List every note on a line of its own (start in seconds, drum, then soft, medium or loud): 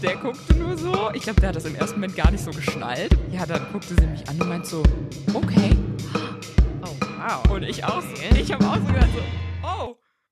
0.07 cross-stick loud
0.34 open hi-hat medium
0.50 kick loud
0.50 hi-hat pedal medium
0.77 closed hi-hat medium
0.94 cross-stick loud
1.21 closed hi-hat loud
1.38 kick loud
1.65 closed hi-hat medium
1.81 cross-stick loud
2.08 open hi-hat medium
2.24 kick loud
2.24 hi-hat pedal medium
2.52 closed hi-hat medium
2.68 cross-stick loud
2.95 closed hi-hat medium
3.11 kick loud
3.39 closed hi-hat medium
3.55 cross-stick loud
3.82 closed hi-hat loud
3.98 kick loud
4.25 closed hi-hat medium
4.41 cross-stick loud
4.68 closed hi-hat medium
4.85 kick loud
5.11 closed hi-hat medium
5.27 snare medium
5.42 mid tom medium
5.57 snare loud
5.71 kick loud
5.99 closed hi-hat medium
6.15 cross-stick loud
6.42 closed hi-hat loud
6.58 kick loud
6.85 closed hi-hat medium
7.01 cross-stick loud
7.29 closed hi-hat medium
7.45 kick loud
7.72 closed hi-hat medium
7.88 cross-stick loud
8.15 closed hi-hat loud
8.31 kick loud
8.31 snare medium
8.60 snare medium
8.75 mid tom medium
8.89 floor tom medium
9.01 kick loud
9.01 crash medium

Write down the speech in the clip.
Der guckte nur so. Ich glaube, der hat das im ersten Moment gar nicht so geschnallt. Ja, dann guckte sie mich an und meint so, okay. Oh, wow. Und ich auch so, okay. ich habe auch so gedacht so, oh,